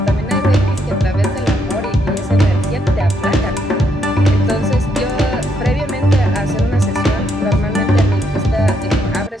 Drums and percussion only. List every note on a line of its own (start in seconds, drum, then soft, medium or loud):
0.08 kick loud
0.08 low bongo soft
0.08 high woodblock medium
0.31 closed hi-hat medium
0.45 low bongo medium
0.54 kick loud
0.54 snare medium
0.68 high woodblock medium
0.77 closed hi-hat medium
0.91 low bongo soft
1.01 kick loud
1.24 closed hi-hat medium
1.24 low bongo medium
1.24 high woodblock medium
1.38 closed hi-hat soft
1.47 kick loud
1.47 snare medium
1.71 closed hi-hat medium
1.71 low bongo soft
1.84 high woodblock medium
1.94 kick loud
2.07 low bongo medium
2.17 closed hi-hat medium
2.40 kick loud
2.40 snare medium
2.40 high woodblock medium
2.54 low bongo soft
2.64 closed hi-hat medium
2.87 kick loud
2.87 low bongo medium
3.00 high woodblock medium
3.10 closed hi-hat medium
3.24 closed hi-hat soft
3.33 kick loud
3.33 snare medium
3.33 low bongo soft
3.57 closed hi-hat medium
3.57 high woodblock medium
3.70 low bongo medium
3.80 kick loud
4.03 closed hi-hat medium
4.17 low bongo soft
4.17 high woodblock medium
4.26 kick loud
4.26 snare medium
4.26 closed hi-hat soft
4.50 closed hi-hat medium
4.50 low bongo medium
4.73 kick loud
4.73 high woodblock medium
4.96 snare medium
4.96 closed hi-hat medium
4.96 low bongo soft
5.10 closed hi-hat soft
5.19 kick loud
5.19 snare medium
5.33 low bongo medium
5.33 high woodblock medium
5.43 closed hi-hat medium
5.66 kick loud
5.79 high woodblock medium
5.89 closed hi-hat medium
5.89 low bongo soft
6.12 kick loud
6.12 snare medium
6.26 low bongo medium
6.36 closed hi-hat medium
6.36 high woodblock medium
6.49 low conga medium
6.59 kick loud
6.72 low bongo soft
6.82 closed hi-hat medium
6.96 closed hi-hat soft
6.96 high woodblock medium
7.05 kick loud
7.05 snare medium
7.05 low bongo medium
7.29 closed hi-hat medium
7.52 kick loud
7.52 low bongo soft
7.52 high woodblock medium
7.75 closed hi-hat medium
7.89 low bongo medium
7.98 kick loud
7.98 snare medium
8.12 high woodblock medium
8.22 closed hi-hat medium
8.35 low bongo soft
8.35 low conga medium
8.45 kick loud
8.68 closed hi-hat medium
8.68 low bongo medium
8.68 high woodblock medium
8.82 closed hi-hat soft
8.91 kick loud
8.91 snare medium
9.05 low conga medium
9.15 closed hi-hat medium
9.15 low bongo soft